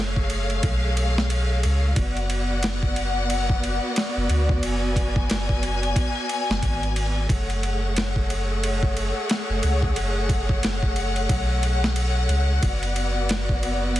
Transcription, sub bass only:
Already playing: F#1
0.64 B1
1.64 C#2
1.97 F#1
4.17 F#1
4.29 D2
4.63 F#1
6.50 F#1
6.63 G#1
7.30 F#1
9.49 F#1
9.63 C#2
9.96 F#1
11.30 B1
12.29 C#2
12.63 F#1

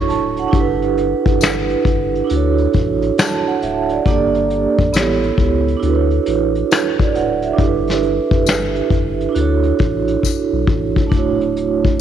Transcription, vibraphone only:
Already playing: D4 E4 F#4 A4 C#5 C#6
0.09 A5
0.39 F#5
0.48 D4 E4
0.54 G4 A4
0.60 B4
2.24 D4 E4
2.30 F#4 A4
2.36 C#5
3.19 A5
3.48 F#5
3.63 E5
3.91 D5
4.05 A#3 D4 G4
4.10 A4 D5
4.93 B3 E4 G4
4.97 A4 C#5
5.77 D4 E4
5.83 F#4 A4
5.89 B4
5.95 C#5
7.00 D5
7.15 F#5
7.44 E5
7.53 D4 E4
7.59 G4 A4
7.65 B4
9.29 D4 E4
9.35 F#4 A4
9.41 C#5
11.07 A3 D4
11.13 E4 F#4
11.18 C#5

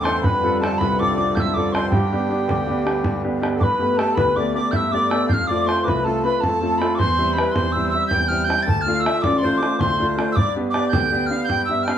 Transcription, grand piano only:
Already playing: E2 A2
0.04 C4 E4 A4
0.24 F2
0.43 C4 F4 A4
0.61 C4 F4 A4
0.80 C2
0.99 C4 F4 A4
1.17 C4 F4 A4
1.36 F2
1.56 C4 F4 A4
1.74 C4 F4 A4
1.91 G2
2.12 B3 D4 G4
2.29 B3 D4 G4
2.48 D2
2.67 B3 D4 G4
2.85 B3 D4 G4
3.04 G2
3.24 B3 D4 G4
3.41 B3 D4 G4
3.60 G2
3.79 A3 B3 G4
3.98 A3 B3 G4
4.17 D2
4.37 A3 B3 G4
4.55 A3 B3 G4
4.72 G2
4.93 A3 B3 G4
5.11 A3 B3 G4
5.31 F2
5.50 A3 C4 F4
5.67 A3 C4 F4
5.85 C2
6.05 A3 C4 F4
6.25 A3 C4 F4
6.42 F2
6.61 A3 C4 F4
6.80 A3 C4 F4
6.99 E2
7.18 G3 C4 E4
7.36 G3 C4 E4
7.55 E2
7.75 G3 C4 E4
7.92 G3 C4 E4
8.11 E2
8.30 G3 C4 E4
8.48 G3 C4 E4
8.67 D2
8.86 A3 D4 F4
9.05 A3 D4 F4
9.23 A1
9.43 A3 D4 F4
9.60 A3 D4 F4
9.79 D2
10.00 A3 D4 F4
10.17 A3 D4 F4
10.36 G2
10.56 B3 D4 G4
10.74 B3 D4 G4
10.93 D2
11.12 B3 D4 G4
11.30 B3 D4 G4
11.49 G2
11.69 B3 D4 G4
11.87 B3 D4 G4

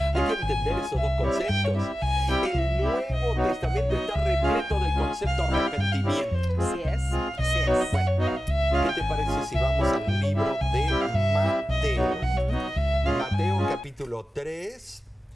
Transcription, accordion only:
0.15 G#3 C#4 F4 G#4
0.68 G#3 C#4 F4 G#4
1.21 G3 C4 E4 G4
1.74 G3 C4 E4 G4
2.28 G3 C4 E4 G4
2.82 G3 C4 E4 G4
3.34 F#3 B3 D#4 F#4
3.89 F#3 B3 D#4 F#4
4.41 G#3 C#4 F4 G#4
4.96 G#3 C#4 F4 G#4
5.49 G3 C4 E4 G4
6.03 G3 C4 E4 G4
6.57 G#3 C4 F4 G#4
7.10 G#3 C4 F4 G#4
7.66 F#3 B3 D#4 F#4
8.17 F#3 B3 D#4 F#4
8.71 G#3 C#4 F4 G#4
9.26 G#3 C#4 F4 G#4
9.79 G3 C4 E4 G4
10.35 G3 C4 E4 G4
10.89 G3 C4 E4 G4
11.43 G3 C4 E4 G4
11.95 F#3 B3 D#4 F#4
12.51 F#3 B3 D#4 F#4
13.04 G#3 C#4 F4 G#4
13.58 G#3 C#4 F4 G#4

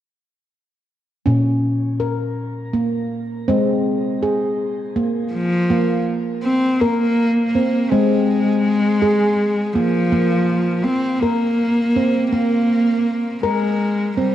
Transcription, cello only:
5.33 F3
6.44 C4
6.80 A#3
7.90 G#3
9.74 F3
10.84 C4
11.15 C4
11.20 A#3
12.32 A#3
13.45 G#3
14.18 G3

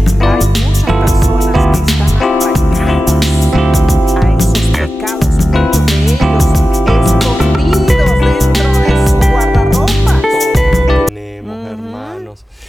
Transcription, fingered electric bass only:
Already playing: G1
0.41 G1
0.89 G1
1.56 D2
2.07 G1
2.56 D2
3.07 D2
3.55 D2
4.22 A1
4.74 D2
5.22 D2
5.73 D2
6.22 D2
6.88 A1
7.40 D2
7.88 C2
8.40 C2
8.89 C2
9.55 G1
10.07 C2
10.55 C2

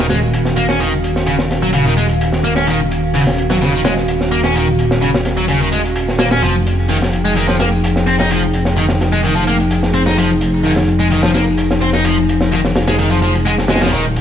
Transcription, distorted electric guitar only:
0.10 G#3
0.57 A#3
0.69 C#4
0.80 D#3
1.27 C#3
1.63 F#3
1.74 C#3
1.86 D#3
1.97 G#3
2.44 A#3
2.56 C#4
2.67 D#3
3.14 C#3
3.50 F#3
3.61 C#3
3.73 D#3
3.85 G#3
4.32 A#3
4.44 C#4
4.55 D#3
5.02 C#3
5.37 F#3
5.49 C#3
5.61 D#3
5.72 G#3
6.19 A#3
6.31 C#4
6.42 F3
6.89 D#3
7.25 G#3
7.36 D#3
7.48 F3
7.60 A#3
8.07 C4
8.19 D#4
8.30 F3
8.77 D#3
9.12 G#3
9.23 D#3
9.36 F3
9.47 A#3
9.94 C4
10.06 D#4
10.17 F3
10.64 D#3
11.00 G#3
11.11 D#3
11.24 F3
11.35 A#3
11.81 C4
11.94 D#4
12.05 F3
12.52 D#3
12.88 G#3
12.99 D#3
13.11 F3
13.22 F3
13.45 G#3
13.69 G#3
13.81 F3
13.92 D#3

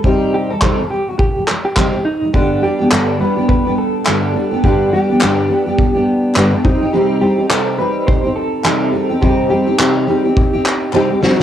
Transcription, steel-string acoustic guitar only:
0.03 C3 G3 C4 D#4 G4
0.49 C3 G3
0.61 C3 G3 C4 D#4 G4
0.78 C3 G3
0.90 C3 G3
1.07 C3 G3
1.36 C3 G3
1.47 C3 G3
1.76 C3 G3 C4 D#4 G4
1.93 C3 G3
2.21 C3 G3
2.33 G2 D3 G3 B3 D4 G4
2.62 G3 B3 D4 G4
2.79 G3 B3 D4 G4
2.91 G2 D3 G3 B3 D4 G4
3.19 G3 B3 D4 G4
3.36 G3 B3 D4 G4
3.65 G3 B3 D4 G4
4.06 G2 D3 G3 B3 D4 G4
4.34 G3 B3 D4 G4
4.51 G3 B3 D4 G4
4.63 G2 D3 G3 B3 D4 G4
4.92 G3 B3 D4 G4
5.09 G3 B3 D4 G4
5.21 G2 D3 G3 B3 D4 G4
5.49 G3 B3 D4 G4
5.66 G3 B3 D4 G4
5.94 G3 B3 D4 G4
6.35 G2 D3 G3 B3 D4 G4
6.52 G3 B3 D4 G4
6.64 G3 C4 D#4 G4
6.81 C4 D#4 G4
6.93 C3 G3 C4 D#4 G4
7.21 G3 C4 D#4 G4
7.38 C4 D#4 G4
7.49 C3 G3 C4 D#4 G4
7.78 G3 C4 D#4 G4
8.23 C4 D#4 G4
8.64 C3 G3 C4 D#4 G4
8.92 G3 C4 D#4 G4
9.09 C4 D#4 G4
9.21 C3 G3 C4 D#4 G4
9.49 G3 C4 D#4 G4
9.66 C4 D#4 G4
9.78 C3 G3 C4 D#4 G4
10.07 G3 C4 D#4 G4
10.24 C4 D#4 G4
10.53 C4 D#4 G4
10.92 C3 G3 C4 D#4 G4
11.09 C4 D#4 G4
11.21 G3 C4 D#4 G4
11.38 G4

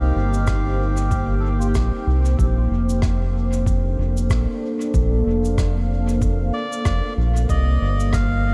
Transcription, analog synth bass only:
Already playing: C2
0.16 G1
1.75 A#1
2.07 C2
2.39 A#1
2.71 F1
3.98 F1
4.30 A#1
4.94 A#1
5.26 F1
6.86 F1
7.17 A#1
7.49 C2
7.81 G1

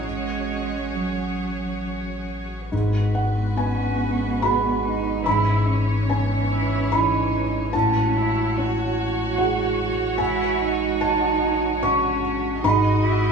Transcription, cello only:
0.04 G#3
0.94 F#3
3.57 C#4
4.42 B3
4.84 D#4
5.24 E4
5.65 C#4
6.09 B3
6.51 E4
6.92 D#4
7.74 C#4
8.16 E4
8.59 F#4
10.20 E4
10.61 D#4
11.83 C#4
12.63 D#4
13.03 E4

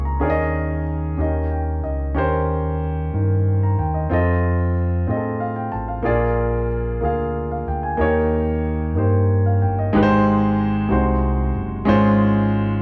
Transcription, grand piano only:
Already playing: A#2 C#4 G#4 A#4 F5 C6 C#6
0.05 A#5
0.20 D#3 C#4 G#4 A#4 D5
0.30 D#5
1.17 D#3 C#4 G4 A#4 D#5
1.52 G5
1.84 D#5
2.15 C#4 G4 A#4 C5
3.14 D#3
3.63 A#5
3.79 G5
3.94 D#5
4.10 C4 F4 A4 D#5
5.07 C4 F4 G#4 D#5
5.16 A4
5.40 F5
5.56 G5
5.72 A5
5.88 F5
6.03 A#2 A#3 F4 G#4 D5
7.01 A#3 F4 G#4 F5
7.51 F5
7.68 G5
7.83 G#5
7.97 D#3 A#3 D#4 G4 C#5
8.95 A#3 D#4 G4 C5
9.46 F5
9.62 G5
9.79 D#5
9.93 G#2 G#3 D#4 G4 B4
10.03 C5
10.89 C3 G#3 D#4 F#4 C5
11.85 G#2 G#3 C#4 F4 C5

